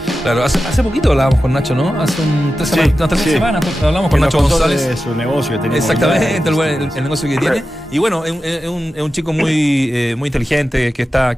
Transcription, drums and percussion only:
0.08 snare
0.54 snare
0.74 kick
1.04 kick
1.31 kick
2.08 snare
2.85 kick
3.15 snare
3.62 snare
3.81 kick
4.11 kick
4.39 kick, crash

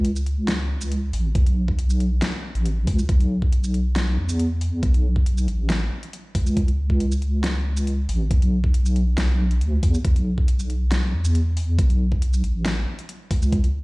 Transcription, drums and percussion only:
0.05 closed hi-hat
0.16 shaker
0.26 closed hi-hat
0.48 snare, closed hi-hat
0.81 closed hi-hat, shaker
0.92 closed hi-hat
1.13 open hi-hat
1.35 kick, closed hi-hat
1.46 closed hi-hat
1.68 kick
1.79 closed hi-hat
1.90 shaker
2.00 closed hi-hat
2.22 snare, closed hi-hat
2.55 closed hi-hat
2.66 closed hi-hat
2.87 kick, open hi-hat
2.99 shaker
3.09 kick, closed hi-hat
3.20 closed hi-hat
3.42 kick
3.52 closed hi-hat
3.64 shaker
3.74 closed hi-hat
3.96 snare, closed hi-hat
4.29 closed hi-hat, shaker
4.39 closed hi-hat
4.61 open hi-hat
4.83 kick, closed hi-hat
4.94 closed hi-hat
5.16 kick
5.26 closed hi-hat
5.38 shaker
5.48 closed hi-hat
5.70 snare, closed hi-hat
6.03 closed hi-hat
6.13 closed hi-hat
6.35 kick, open hi-hat
6.46 shaker
6.57 kick, closed hi-hat
6.68 closed hi-hat
6.90 kick
7.00 closed hi-hat
7.12 shaker
7.22 closed hi-hat
7.44 snare, closed hi-hat
7.77 closed hi-hat, shaker
7.87 closed hi-hat
8.09 open hi-hat
8.31 kick, closed hi-hat
8.42 closed hi-hat
8.64 kick
8.74 closed hi-hat
8.86 shaker
8.96 closed hi-hat
9.18 snare, closed hi-hat
9.51 closed hi-hat
9.61 closed hi-hat
9.83 kick, open hi-hat
9.94 shaker
10.05 kick, closed hi-hat
10.16 closed hi-hat
10.38 kick
10.48 closed hi-hat
10.60 shaker
10.70 closed hi-hat
10.92 snare, closed hi-hat
11.25 closed hi-hat, shaker
11.35 closed hi-hat
11.57 open hi-hat
11.79 kick, closed hi-hat
11.90 closed hi-hat
12.12 kick
12.22 closed hi-hat
12.33 shaker
12.44 closed hi-hat
12.66 snare, closed hi-hat
12.99 closed hi-hat
13.09 closed hi-hat
13.31 kick, open hi-hat
13.42 shaker
13.52 kick, closed hi-hat
13.64 closed hi-hat

